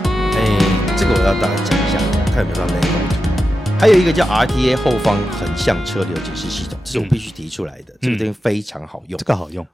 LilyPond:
<<
  \new Staff \with { instrumentName = "Alto saxophone" } { \time 4/4 \key gis \dorian \tempo 4 = 108 fis'4. eis'4. cis'8 r8 | r1 | gis'4. eis'4. dis'8 r8 | r1 | }
  \new Staff \with { instrumentName = "Synth arpeggio sound" } { \time 4/4 \key gis \dorian dis'16 b16 gis16 fis16 dis'16 b16 gis16 fis16 fis'16 b16 gis16 fis16 dis'16 b16 gis16 fis16 | dis'16 cis'16 gis16 eis16 eis'16 cis'16 gis16 eis16 dis'16 cis'16 gis16 eis16 dis'16 cis'16 gis16 eis16 | eis'16 ais16 gis16 eis16 cis'16 ais16 gis16 eis16 cis'16 ais16 gis16 eis16 eis'16 ais16 gis16 eis16 | cis'16 ais16 gis16 fis16 cis'16 ais16 gis16 fis16 fis'16 ais16 gis16 fis16 cis'16 ais16 gis16 fis16 | }
  \new Staff \with { instrumentName = "Analog synth pad" } { \clef bass \time 4/4 \key gis \dorian << { <fis b'>1 | cis'1 | ais1~ | ais1 | } \\ { <gis dis'>1 | eis1 | gis1 | fis1 | } >> }
  \new Staff \with { instrumentName = "Detuned saw bass" } { \clef bass \time 4/4 \key gis \dorian gis,,8 gis,,8 gis,,8 gis,,8 gis,,8 gis,8 gis,,8 gis,,8 | gis,,8 gis,,8 gis,,8 gis,,8 gis,,8 gis,8 gis,,8 gis,,8 | gis,,8 gis,,8 gis,,8 gis,,8 gis,,8 gis,8 gis,,8 gis,,8 | gis,,8 gis,,8 gis,,8 gis,,8 gis,,8 gis,,8 gis,,8 gis,8 | }
  \new DrumStaff \with { instrumentName = "Drums" } \drummode { \time 4/4 <hh bd>8 hh16 hh16 <hh sn>8 hh16 <hh toml>16 <hh bd>8 hh16 hh16 <hh sn>8 hho16 <hh toml>16 | <hh bd>8 hh16 hh16 <hh sn>8 <hh bd>16 <hh toml>16 <hh bd>8 hh16 hh16 <hh sn>8 hho16 hh16 | <hh bd>8 hh16 hh16 <hh sn>8 hh16 <hh toml>16 <hh bd>8 hh16 hh16 <hh sn>8 hho16 <hh toml>16 | <hh bd>8 hh16 <hh toml>16 <hh sn>8 <hh bd>16 <hh toml>16 <hh bd>8 <hh bd sn>16 hh16 <hh sn>8 hho16 hh16 | }
>>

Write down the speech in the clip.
哎，这个我要大家讲一下，它有没有到 Level Two 哈？还有一个叫 RTA 后方横向车流警示系统，这是我必须提出来的。嗯、这个东西非常好用，这个好用。